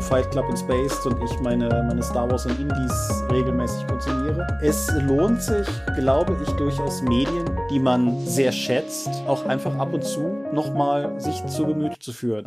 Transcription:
Already playing: 808-style bass F#1, synth pluck F#2 F#3, woodwind section A#3 C#4 F#4 C#5
0.12 808-style bass F#1, synth pluck F#2, grand piano C#5 C#6, kick, closed hi-hat
0.22 cross-stick
0.31 synth pluck C#3
0.42 grand piano A#4 A#5
0.51 synth pluck F#3, closed hi-hat
0.71 808-style bass F#1, grand piano C5 C6, kick, cross-stick, closed hi-hat
0.78 closed hi-hat
0.84 closed hi-hat
0.91 grand piano C#5 C#6, snare, clap, closed hi-hat
0.98 closed hi-hat
1.04 closed hi-hat
1.11 808-style bass F#1, synth pluck F#2, kick, closed hi-hat
1.21 grand piano A#4 A#5
1.31 808-style bass F#1, kick, closed hi-hat
1.37 closed hi-hat
1.44 closed hi-hat
1.50 synth pluck F#3, closed hi-hat
1.70 808-style bass C#2, synth pluck C#3, woodwind section G#3 F4 C#5, grand piano F5 F6, kick, closed hi-hat
1.90 synth pluck F3, closed hi-hat
2.01 grand piano C#5 C#6
2.10 synth pluck G#3, closed hi-hat
2.30 808-style bass C#2, grand piano D#5 D#6, kick, closed hi-hat
2.41 closed hi-hat
2.50 snare, clap, closed hi-hat
2.70 808-style bass C#2, synth pluck C#3, grand piano F5 F6, kick, closed hi-hat
2.77 closed hi-hat
2.83 closed hi-hat
2.90 808-style bass G#2, grand piano D#5 D#6, kick, closed hi-hat
2.96 closed hi-hat
3.03 closed hi-hat
3.09 808-style bass C#2, synth pluck G#3, grand piano C#5 C#6, kick, closed hi-hat
3.29 808-style bass C#2, synth pluck C#3, grand piano C#5 C#6, kick, closed hi-hat
3.40 cross-stick
3.49 synth pluck F3
3.60 grand piano C5 C6
3.69 808-style bass C#3, synth pluck G#3, closed hi-hat
3.89 808-style bass C#2, grand piano C#5 C#6, kick, closed hi-hat
4.08 grand piano D#5 D#6, snare, clap, closed hi-hat
4.19 closed hi-hat
4.29 808-style bass C#2, synth pluck C#3, kick, closed hi-hat
4.39 grand piano F5 F6
4.49 808-style bass C#2, kick, closed hi-hat
4.68 synth pluck G#3, grand piano C#5 C#6, closed hi-hat, open hi-hat
4.79 closed hi-hat
4.88 808-style bass F#1, synth pluck F#2, woodwind section A#3 C#4 F#4, grand piano F#5 F#6, kick, closed hi-hat
5.08 synth pluck C#3, closed hi-hat
5.19 grand piano D#5 D#6
5.28 synth pluck F#3, closed hi-hat
5.48 808-style bass A#1, grand piano F5 F6, kick, closed hi-hat
5.59 closed hi-hat
5.67 808-style bass A#2, snare, clap, closed hi-hat
5.78 808-style bass A#1
5.88 808-style bass F1, synth pluck F#2, grand piano F#5 F#6, kick, closed hi-hat
5.94 closed hi-hat
6.01 closed hi-hat
6.08 808-style bass F#1, grand piano D#5 D#6, kick, closed hi-hat
6.14 closed hi-hat
6.21 closed hi-hat
6.27 808-style bass F#1, synth pluck F#3, grand piano C#5 C#6, kick, closed hi-hat
6.47 808-style bass F#1, synth pluck F#2, grand piano C#5 C#6, kick, closed hi-hat
6.58 cross-stick
6.67 synth pluck C#3
6.78 grand piano A#4 A#5
6.87 synth pluck F#3, closed hi-hat
7.07 808-style bass F#1, grand piano C5 C6, kick, cross-stick, closed hi-hat
7.14 closed hi-hat
7.20 closed hi-hat
7.26 grand piano C#5 C#6, snare, clap, closed hi-hat
7.33 closed hi-hat
7.40 closed hi-hat
7.47 808-style bass F#1, synth pluck F#2, kick, closed hi-hat
7.57 grand piano A#4 A#5
7.86 synth pluck F#3
8.06 synth pluck C#3, woodwind section G#3 C#4 F4 C#5, grand piano F4 F5, downlifter
8.26 synth pluck F3
8.37 grand piano C#4 C#5
8.46 synth pluck G#3
8.66 grand piano D#4 D#5
9.06 synth pluck C#3, grand piano F4 F5
9.25 grand piano D#4 D#5
9.45 synth pluck G#3, grand piano C#4 C#5
9.65 synth pluck C#3, grand piano C#4 C#5
9.85 synth pluck F3
9.96 grand piano C4 C5
10.05 synth pluck G#3
10.24 grand piano C#4 C#5
10.45 grand piano D#4 D#5
10.65 synth pluck C#3
10.75 grand piano F4 F5
11.04 synth pluck G#3, grand piano C#4 C#5
11.24 synth pluck F#2, woodwind section F#3 A#3 A#4, grand piano F#4 F#5
11.44 synth pluck C#3
11.54 grand piano D#4 D#5
11.64 synth pluck F#3
11.84 grand piano F4 F5

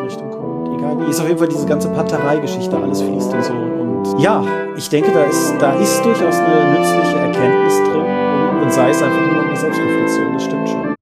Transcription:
Already playing: french horn G3
0.12 french horn A3
0.41 tuba E2, french horn B3
0.97 french horn E3, euphonium E3, flugelhorn G4, trumpet B4
1.56 tuba F#2, french horn A3
2.15 euphonium D#3, flugelhorn F#4, trumpet B4
2.43 french horn F#3
2.72 tuba G2, french horn E3
2.87 french horn D3
3.01 french horn C3
3.16 french horn B2
3.29 french horn C3, euphonium E3, flugelhorn E4, trumpet B4
3.45 french horn D3
3.58 french horn E3
3.87 tuba G2, french horn G3
4.44 euphonium E3, flugelhorn E4, trumpet B4
5.01 tuba C2, euphonium E3, french horn G4, flugelhorn G4, trumpet C5
5.31 french horn E4
5.46 french horn D4
5.59 euphonium E3, french horn C4, flugelhorn G4, trumpet C5
6.18 tuba F2, euphonium D3, french horn F4, flugelhorn A4, trumpet D5
7.05 french horn D4
7.34 tuba G2, euphonium D3, french horn G4, flugelhorn G4, trumpet B4
7.91 euphonium D3, french horn B3, flugelhorn G4, trumpet B4
8.51 tuba C2, euphonium E3, french horn E4, flugelhorn G4, trumpet C5
9.38 french horn D4
9.66 tuba A1, euphonium E3, french horn E4, flugelhorn A4, trumpet C5
10.25 euphonium E3, french horn A3, flugelhorn A4, trumpet C5
10.83 tuba D2, euphonium F3, french horn D4, flugelhorn A4, trumpet D5

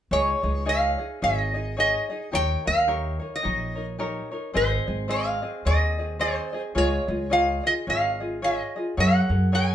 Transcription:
0.11 upright bass C#2, ukulele D#4 G#4 C#5 D#5, resonator guitar played with a steel bar C#5
0.42 upright bass C#2, ukulele D#4 G#4 D#5
0.65 ukulele D#4 G#4 C#5 D#5, resonator guitar played with a steel bar F5
0.98 ukulele D#4 G#4 D#5
1.22 upright bass G#1, ukulele D#4 G#4 C#5 D#5, resonator guitar played with a steel bar D#5
1.54 ukulele D#4 G#4 D#5
1.77 ukulele D#4 G#4 C#5 D#5, resonator guitar played with a steel bar D#5
2.10 ukulele D#4 G#4 D#5
2.32 upright bass D#2, ukulele D#4 G4 A#4 C#5, resonator guitar played with a steel bar G5
2.65 upright bass D#2, ukulele D#4 A#4 C#5, resonator guitar played with a steel bar F5
2.87 ukulele D#4 G4 A#4 C#5
3.19 ukulele D#4 A#4 C#5
3.36 resonator guitar played with a steel bar D#5
3.42 upright bass A#1, ukulele D#4 G4 A#4 C#5
3.75 ukulele D#4 A#4 C#5
3.98 ukulele D#4 G4 A#4 C#5
4.31 ukulele D#4 A#4 C#5
4.54 upright bass G#1, ukulele C4 G#4 C5 D#5, resonator guitar played with a steel bar C5
4.87 upright bass G#1, ukulele C4 G#4 D#5
5.08 ukulele C4 G#4 C5 D#5, resonator guitar played with a steel bar F5
5.42 ukulele C4 G#4 D#5
5.65 upright bass D#2, ukulele C4 G#4 C5 D#5, resonator guitar played with a steel bar D#5
5.98 ukulele C4 G#4 D#5
6.19 ukulele C4 G#4 C5 D#5, resonator guitar played with a steel bar C5
6.53 ukulele C4 G#4 D#5
6.75 upright bass C#2, ukulele F4 G#4 C#5 D#5, resonator guitar played with a steel bar C#5
7.07 upright bass C#2, ukulele F4 G#4 D#5
7.30 ukulele F4 G#4 C#5 D#5, resonator guitar played with a steel bar F5
7.63 ukulele F4 G#4 D#5, resonator guitar played with a steel bar D#5
7.87 upright bass G#1, ukulele F4 G#4 C#5 D#5, resonator guitar played with a steel bar F5
8.20 ukulele F4 G#4 D#5
8.42 ukulele F4 G#4 C#5 D#5, resonator guitar played with a steel bar D#5
8.76 ukulele F4 G#4 D#5
8.97 upright bass F#2, ukulele G#4 A#4 C#5 F#5, resonator guitar played with a steel bar F#5
9.29 upright bass F#2, ukulele G#4 A#4 F#5
9.52 ukulele G#4 A#4 C#5 F#5, resonator guitar played with a steel bar G#5

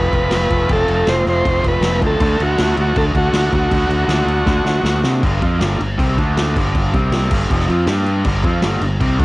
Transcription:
Already playing: fingered electric bass F1, overdriven electric guitar F3 A3 C4 F4, transistor combo organ B4
0.12 fingered electric bass F1, overdriven electric guitar A3 C4 F4, kick, crash
0.31 fingered electric bass F1, overdriven electric guitar F3 A3 C4, transistor combo organ B4, snare, crash
0.35 overdriven electric guitar F4
0.50 fingered electric bass F1, overdriven electric guitar A3 C4 F4, kick, crash
0.69 fingered electric bass F1, overdriven electric guitar F3 A3 C4 F4, transistor combo organ A4, kick, crash
0.88 fingered electric bass F1, crash
1.07 fingered electric bass F1, overdriven electric guitar F3 A3 C4 F4, transistor combo organ C5, snare, crash
1.26 fingered electric bass F1, transistor combo organ C5, snare, crash
1.45 fingered electric bass F1, overdriven electric guitar F3 A3 C4 F4, kick, crash
1.63 fingered electric bass F1, overdriven electric guitar A3 C4 F4, kick, crash
1.68 transistor combo organ B4
1.81 fingered electric bass F1, overdriven electric guitar F3 A3 C4, snare, crash
1.86 overdriven electric guitar F4
2.01 fingered electric bass D2, overdriven electric guitar A3 C4 F4, kick, crash
2.06 transistor combo organ A4
2.20 fingered electric bass D2, overdriven electric guitar D3 A3 D4 F#4, kick, crash
2.40 fingered electric bass D2, transistor combo organ F#4, crash
2.58 fingered electric bass D2, overdriven electric guitar D3 A3 D4 F#4, snare, crash
2.77 fingered electric bass D2, transistor combo organ F#4, crash
2.96 fingered electric bass D2, overdriven electric guitar D3 A3 D4 F#4, transistor combo organ A4, kick, crash
3.14 fingered electric bass D2, overdriven electric guitar A3 D4 F#4, transistor combo organ F#4, kick, crash
3.33 fingered electric bass D2, overdriven electric guitar D3 A3 D4 F#4, snare, crash
3.52 fingered electric bass D2, overdriven electric guitar A3 D4 F#4, transistor combo organ F#4, kick, crash
3.71 fingered electric bass D2, overdriven electric guitar D3 A3 D4 F#4, kick, crash
3.89 fingered electric bass D2, crash
4.08 fingered electric bass D2, overdriven electric guitar D3 A3 D4 F#4, snare, crash
4.26 fingered electric bass D2, crash
4.46 fingered electric bass D2, overdriven electric guitar D3 A3 D4 F#4, kick, snare
4.65 fingered electric bass D2, overdriven electric guitar A3 D4 F#4, snare
4.83 fingered electric bass D2, overdriven electric guitar D3 A3 D4 F#4, snare
5.03 fingered electric bass C3, overdriven electric guitar A3 D4 F#4, snare
5.22 fingered electric bass G1, overdriven electric guitar G2 D3 G3, kick, crash
5.40 fingered electric bass F2, overdriven electric guitar F3 C4 F4, kick, crash
5.59 fingered electric bass G1, overdriven electric guitar G2 D3 G3, snare, crash
5.79 fingered electric bass G1, overdriven electric guitar G2 D3, crash
5.98 fingered electric bass C2, overdriven electric guitar C3 G3 C4, kick, crash
6.17 fingered electric bass D2, overdriven electric guitar D3 A3 D4, kick, crash
6.37 snare, crash
6.55 fingered electric bass G1, overdriven electric guitar G2 D3 G3, kick, crash
6.75 kick, crash
6.93 fingered electric bass C2, overdriven electric guitar C3 G3 C4, kick, crash
7.12 snare, crash
7.31 fingered electric bass G1, overdriven electric guitar G2 D3 G3, kick, crash
7.50 fingered electric bass F1, overdriven electric guitar F2 C3 F3, kick, crash
7.60 snare
7.69 fingered electric bass F2, overdriven electric guitar F3 C4 F4, crash
7.87 fingered electric bass G2, overdriven electric guitar G3 D4 G4, snare, crash
8.06 crash
8.24 fingered electric bass G1, overdriven electric guitar G2 D3 G3, kick, crash
8.44 fingered electric bass F2, overdriven electric guitar F3 C4 F4, kick, crash
8.62 fingered electric bass G1, overdriven electric guitar G2 D3 G3, snare, crash
8.81 fingered electric bass G1, overdriven electric guitar G2 D3, crash
9.00 fingered electric bass C2, overdriven electric guitar C3 G3 C4, kick, crash
9.19 fingered electric bass D2, overdriven electric guitar D3 A3 D4, kick, crash

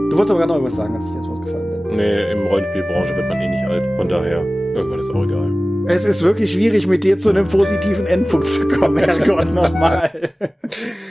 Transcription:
Already playing: harp A#1 A#3 C4 D4 F4, clarinet G4
0.34 clarinet F4
0.72 harp F2, clarinet D#4
1.46 clarinet A#4
1.84 harp F4 G4, clarinet A#4
2.20 clarinet C5
2.57 clarinet D5
2.94 harp C2
3.31 clarinet E5
3.67 clarinet C5
4.04 harp E4 G4, clarinet A4
4.77 clarinet G4
5.13 harp G2, clarinet F4
5.85 clarinet C5
6.20 harp D4 A4
7.26 harp E2
7.61 clarinet D5
7.96 clarinet B4
8.31 harp D4 A4, clarinet G4
9.03 clarinet F#4
9.39 harp E2
9.74 clarinet F#5

